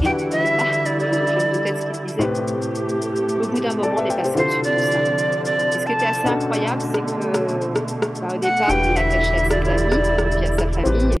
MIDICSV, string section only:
0, 0, Header, 1, 2, 480
1, 0, Start_track
1, 0, Key_signature, 1, "minor"
1, 0, Tempo, 540541
1, 41, Time_signature, 4, 2, 24, 8
1, 9918, End_track
2, 0, Start_track
2, 0, Title_t, "String section"
2, 0, Program_c, 0, 48
2, 41, Note_on_c, 0, 50, 74
2, 41, Note_on_c, 0, 55, 67
2, 41, Note_on_c, 0, 64, 82
2, 1942, Note_off_c, 0, 50, 0
2, 1942, Note_off_c, 0, 55, 0
2, 1942, Note_off_c, 0, 64, 0
2, 1959, Note_on_c, 0, 48, 74
2, 1960, Note_on_c, 0, 57, 69
2, 1960, Note_on_c, 0, 67, 81
2, 3861, Note_off_c, 0, 57, 0
2, 3861, Note_off_c, 0, 67, 0
2, 3881, Note_on_c, 0, 50, 82
2, 3881, Note_on_c, 0, 53, 67
2, 5525, Note_off_c, 0, 48, 0
2, 5544, Note_off_c, 0, 53, 0
2, 5560, Note_on_c, 0, 47, 75
2, 5560, Note_on_c, 0, 57, 70
2, 7685, Note_off_c, 0, 50, 0
2, 7699, Note_off_c, 0, 47, 0
2, 7699, Note_off_c, 0, 57, 0
2, 7720, Note_on_c, 0, 50, 73
2, 7721, Note_on_c, 0, 55, 69
2, 7721, Note_on_c, 0, 64, 84
2, 9621, Note_off_c, 0, 50, 0
2, 9622, Note_off_c, 0, 55, 0
2, 9622, Note_off_c, 0, 64, 0
2, 9639, Note_on_c, 0, 57, 68
2, 9640, Note_on_c, 0, 48, 72
2, 9640, Note_on_c, 0, 67, 85
2, 9918, Note_off_c, 0, 48, 0
2, 9918, Note_off_c, 0, 57, 0
2, 9918, Note_off_c, 0, 67, 0
2, 9918, End_track
0, 0, End_of_file